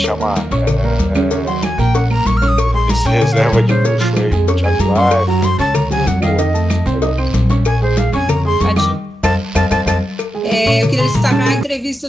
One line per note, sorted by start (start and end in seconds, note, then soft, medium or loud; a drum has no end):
0.00 0.46 D#2 medium
0.00 0.15 C#4 medium
0.00 0.15 C#5 medium
0.00 0.15 C#6 medium
0.04 cowbell loud
0.04 high conga soft
0.04 long guiro medium
0.04 claves medium
0.04 maracas medium
0.20 0.46 A#3 medium
0.20 0.46 A#4 medium
0.20 0.46 A#5 medium
0.20 high conga soft
0.20 maracas medium
0.36 cowbell medium
0.36 high conga medium
0.36 short guiro medium
0.36 maracas medium
0.51 0.96 A#1 medium
0.51 0.78 C#4 medium
0.51 0.78 C#5 medium
0.51 0.78 C#6 medium
0.51 cowbell medium
0.51 high conga soft
0.51 short guiro medium
0.51 maracas soft
0.67 cowbell loud
0.67 high conga soft
0.67 low conga medium
0.67 long guiro medium
0.67 claves medium
0.67 maracas medium
0.84 1.10 A#3 medium
0.84 1.10 A#4 medium
0.84 1.10 A#5 medium
0.84 high conga soft
0.99 1.73 D#2 medium
0.99 cowbell medium
0.99 high conga medium
0.99 short guiro medium
0.99 maracas medium
1.15 1.28 C#3 loud
1.15 1.29 C#4 medium
1.15 1.29 C#5 medium
1.15 cowbell medium
1.15 high conga medium
1.15 short guiro medium
1.15 claves medium
1.15 maracas soft
1.31 1.45 C#3 medium
1.31 1.45 C#4 medium
1.31 1.45 C#5 medium
1.31 cowbell loud
1.31 long guiro medium
1.31 maracas medium
1.47 1.73 F#3 medium
1.47 1.73 F#4 medium
1.47 1.73 F#5 medium
1.47 1.65 C6 medium
1.47 high conga soft
1.47 maracas medium
1.62 1.81 G#5 medium
1.62 cowbell medium
1.62 high conga medium
1.62 short guiro medium
1.62 claves medium
1.62 maracas medium
1.78 2.22 A#1 loud
1.78 1.92 A#3 medium
1.78 1.92 A#4 medium
1.78 1.96 G5 loud
1.78 1.92 A#5 medium
1.78 high conga soft
1.78 short guiro medium
1.78 maracas soft
1.94 2.07 C#4 medium
1.94 2.08 C#5 medium
1.94 2.10 F#5 medium
1.94 2.08 C#6 medium
1.94 cowbell loud
1.94 high conga soft
1.94 long guiro medium
1.94 maracas medium
2.10 2.36 A#3 medium
2.10 2.37 A#4 medium
2.10 2.28 A#5 loud
2.10 2.37 A#5 medium
2.10 high conga soft
2.10 claves medium
2.25 2.99 A#1 medium
2.25 2.39 C#6 loud
2.25 cowbell medium
2.25 high conga medium
2.25 short guiro medium
2.25 maracas medium
2.37 2.50 F6 loud
2.42 2.68 C#4 medium
2.42 2.68 C#5 medium
2.42 2.68 C#6 medium
2.42 cowbell medium
2.42 high conga medium
2.42 short guiro medium
2.42 maracas soft
2.48 2.61 D#6 loud
2.58 2.74 C#6 loud
2.58 cowbell loud
2.58 high conga soft
2.58 long guiro medium
2.58 claves medium
2.58 maracas medium
2.74 3.00 G#3 medium
2.74 3.00 G#4 medium
2.74 3.00 G#5 medium
2.74 2.92 C6 loud
2.74 high conga soft
2.89 3.08 A#5 loud
2.89 cowbell medium
2.89 high conga medium
2.89 short guiro medium
2.89 maracas medium
3.05 3.49 A#2 loud
3.05 3.32 C#4 medium
3.05 3.32 C#5 medium
3.05 3.24 G5 medium
3.05 3.32 C#6 medium
3.05 cowbell medium
3.05 high conga soft
3.05 short guiro medium
3.05 maracas soft
3.21 3.34 G#5 loud
3.21 cowbell loud
3.21 high conga soft
3.21 low conga medium
3.21 long guiro medium
3.21 claves medium
3.21 maracas medium
3.32 3.44 F5 loud
3.37 3.63 G#3 medium
3.37 3.63 G#4 medium
3.37 3.64 G#5 medium
3.37 high conga soft
3.37 low conga medium
3.37 maracas medium
3.43 3.54 C#5 medium
3.52 4.26 A#2 medium
3.52 3.69 A#4 medium
3.52 cowbell medium
3.52 high conga medium
3.52 short guiro medium
3.52 maracas medium
3.69 3.82 C#3 medium
3.69 3.82 C#4 medium
3.69 3.87 C5 medium
3.69 3.82 C#5 medium
3.69 cowbell medium
3.69 high conga loud
3.69 short guiro medium
3.69 claves medium
3.69 maracas soft
3.85 3.98 C#3 medium
3.85 3.98 C#4 medium
3.85 3.98 C#5 medium
3.85 3.99 C#5 loud
3.85 cowbell loud
3.85 high conga soft
3.85 long guiro medium
3.85 maracas medium
4.00 4.27 F3 medium
4.00 4.10 F4 medium
4.00 4.27 F4 medium
4.00 4.27 F5 medium
4.00 high conga soft
4.00 maracas medium
4.16 cowbell medium
4.16 high conga loud
4.16 short guiro medium
4.16 claves medium
4.16 maracas medium
4.31 4.76 F2 loud
4.31 4.46 G#3 medium
4.31 4.46 G#4 medium
4.31 4.46 G#5 medium
4.31 high conga soft
4.31 short guiro medium
4.31 maracas soft
4.48 4.61 C#4 medium
4.48 4.61 C#5 medium
4.48 4.62 C#6 medium
4.48 cowbell loud
4.48 high conga soft
4.48 long guiro medium
4.48 maracas medium
4.64 4.90 G#3 medium
4.64 4.91 G#4 medium
4.64 4.82 G#5 medium
4.64 4.91 G#5 medium
4.64 high conga soft
4.64 claves medium
4.79 5.53 F#2 medium
4.79 4.96 A#5 medium
4.79 cowbell medium
4.79 high conga medium
4.79 short guiro medium
4.79 maracas medium
4.95 5.22 C#4 medium
4.95 5.22 C#5 medium
4.95 5.15 C6 loud
4.95 5.23 C#6 medium
4.95 cowbell medium
4.95 high conga medium
4.95 short guiro medium
4.95 maracas soft
5.11 5.28 C#6 loud
5.11 cowbell loud
5.11 long guiro medium
5.11 claves medium
5.11 maracas medium
5.27 5.53 F#3 medium
5.27 5.54 F#4 medium
5.27 5.54 F#5 medium
5.27 5.46 A#5 loud
5.27 high conga soft
5.42 5.59 C6 loud
5.42 cowbell medium
5.42 high conga medium
5.42 short guiro medium
5.42 maracas medium
5.58 6.03 C#2 medium
5.58 5.85 C#4 medium
5.58 5.85 C#5 medium
5.58 5.77 A5 loud
5.58 5.85 C#6 medium
5.58 cowbell medium
5.58 high conga soft
5.58 short guiro medium
5.58 maracas soft
5.74 5.91 A#5 loud
5.74 cowbell loud
5.74 high conga soft
5.74 low conga medium
5.74 long guiro medium
5.74 claves medium
5.74 maracas medium
5.91 6.17 F#3 medium
5.91 6.17 F#4 medium
5.91 6.17 F#5 medium
5.91 6.09 G#5 medium
5.91 high conga soft
5.91 low conga medium
5.91 maracas medium
6.06 6.80 F2 medium
6.06 6.22 F#5 medium
6.06 cowbell medium
6.06 high conga medium
6.06 short guiro medium
6.06 maracas medium
6.22 6.35 D#3 loud
6.22 6.36 D#4 medium
6.22 6.36 D#5 loud
6.22 6.41 F5 loud
6.22 cowbell medium
6.22 high conga loud
6.22 short guiro medium
6.22 claves medium
6.22 maracas soft
6.38 6.51 D#3 medium
6.38 6.52 D#4 medium
6.38 6.52 D#5 medium
6.38 6.86 D#5 medium
6.38 cowbell loud
6.38 high conga soft
6.38 long guiro medium
6.38 maracas medium
6.54 6.80 A3 medium
6.54 6.80 A4 medium
6.54 6.81 A5 medium
6.54 high conga soft
6.54 maracas medium
6.70 cowbell medium
6.70 high conga medium
6.70 short guiro medium
6.70 claves medium
6.70 maracas medium
6.86 7.30 C2 loud
6.86 6.99 C4 medium
6.86 6.99 C5 medium
6.86 6.99 C6 medium
6.86 high conga soft
6.86 short guiro medium
6.86 maracas soft
7.02 7.15 D#4 medium
7.02 7.15 D#5 medium
7.02 7.15 D#6 medium
7.02 cowbell loud
7.02 high conga soft
7.02 long guiro medium
7.02 maracas medium
7.18 7.44 C4 medium
7.18 7.44 C5 medium
7.18 7.44 C6 medium
7.18 high conga soft
7.18 claves medium
7.33 8.07 A#1 medium
7.33 cowbell medium
7.33 high conga medium
7.33 short guiro medium
7.33 maracas medium
7.50 7.76 C#4 medium
7.50 7.76 C#5 medium
7.50 7.76 C#6 medium
7.50 cowbell medium
7.50 high conga medium
7.50 short guiro medium
7.50 maracas soft
7.65 7.81 G#5 medium
7.65 cowbell loud
7.65 high conga soft
7.65 long guiro medium
7.65 claves medium
7.65 maracas medium
7.82 8.07 G#3 medium
7.82 8.08 G#4 medium
7.82 8.00 C5 medium
7.82 8.08 G#5 medium
7.82 high conga soft
7.97 8.13 F5 medium
7.97 cowbell medium
7.97 high conga medium
7.97 short guiro medium
7.97 maracas medium
8.12 8.57 F2 medium
8.12 8.39 C#4 medium
8.12 8.39 C#5 medium
8.12 8.31 G#5 loud
8.12 8.39 C#6 medium
8.12 cowbell medium
8.12 high conga soft
8.12 short guiro medium
8.12 maracas soft
8.29 8.45 A#5 medium
8.29 cowbell loud
8.29 high conga soft
8.29 low conga medium
8.29 long guiro medium
8.29 claves medium
8.29 maracas medium
8.45 8.70 G#3 medium
8.45 8.71 G#4 medium
8.45 8.71 G#5 medium
8.45 8.63 C6 loud
8.45 high conga soft
8.60 8.90 F2 medium
8.60 8.76 C#6 loud
8.60 cowbell medium
8.60 high conga medium
8.60 short guiro medium
8.60 maracas medium
8.76 8.89 D#3 medium
8.76 8.89 D#4 medium
8.76 8.90 D#5 medium
8.76 8.91 D6 loud
8.76 cowbell medium
8.76 high conga medium
8.76 short guiro medium
8.76 claves medium
8.76 maracas soft
9.23 9.35 F2 medium
9.23 9.34 C5 loud
9.23 9.34 D#5 loud
9.23 9.34 F5 loud
9.23 9.34 A5 loud
9.23 cowbell loud
9.23 high conga loud
9.23 long guiro loud
9.23 claves loud
9.23 maracas loud
9.55 9.67 F2 medium
9.55 9.65 C5 loud
9.55 9.65 D#5 medium
9.55 9.65 F5 loud
9.55 9.66 A5 loud
9.55 cowbell loud
9.55 high conga loud
9.55 long guiro loud
9.55 claves loud
9.55 maracas loud
9.70 9.83 F2 medium
9.70 9.81 C5 medium
9.70 9.81 D#5 medium
9.70 9.81 F5 medium
9.70 9.81 A5 loud
9.70 cowbell loud
9.70 high conga loud
9.70 long guiro loud
9.70 claves loud
9.70 maracas medium
9.86 9.98 F2 medium
9.86 9.97 C5 loud
9.86 9.97 D#5 medium
9.86 9.97 F5 medium
9.86 9.98 A5 loud
9.86 cowbell loud
9.86 high conga loud
9.86 long guiro loud
9.86 claves loud
9.86 maracas loud
10.19 cowbell medium
10.19 high conga soft
10.19 long guiro medium
10.19 claves medium
10.19 maracas medium
10.34 10.60 G#3 medium
10.34 10.61 G#4 medium
10.34 10.61 G#5 medium
10.34 high conga soft
10.51 cowbell medium
10.51 high conga loud
10.51 short guiro medium
10.51 maracas medium
10.66 11.11 A#2 medium
10.66 10.92 C#4 medium
10.66 10.93 C#5 medium
10.66 10.93 C#6 medium
10.66 cowbell medium
10.66 high conga soft
10.66 short guiro medium
10.66 maracas soft
10.82 cowbell loud
10.82 high conga soft
10.82 low conga medium
10.82 long guiro medium
10.82 claves medium
10.82 maracas medium
10.98 11.24 G#3 medium
10.98 11.24 G#4 medium
10.98 11.25 G#5 medium
10.98 11.17 C6 medium
10.98 high conga soft
10.98 low conga medium
11.14 11.63 A#2 medium
11.14 11.30 A#5 medium
11.14 cowbell medium
11.14 high conga medium
11.14 short guiro medium
11.14 maracas medium
11.30 11.43 C#3 medium
11.30 11.43 C#4 medium
11.30 11.43 C#5 medium
11.30 11.49 A5 loud
11.30 cowbell medium
11.30 high conga loud
11.30 short guiro medium
11.30 claves medium
11.30 maracas soft
11.45 11.59 C#3 medium
11.45 11.59 C#4 medium
11.45 11.59 C#5 medium
11.45 11.62 G#5 medium
11.45 cowbell loud
11.45 high conga soft
11.45 long guiro medium
11.45 maracas medium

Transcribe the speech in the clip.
chamar? É, é, esse reserva de luxo aí do Thiago Life, um monte de coisa boa, está sendo legal. Padir. É, eu queria destacar a entrevista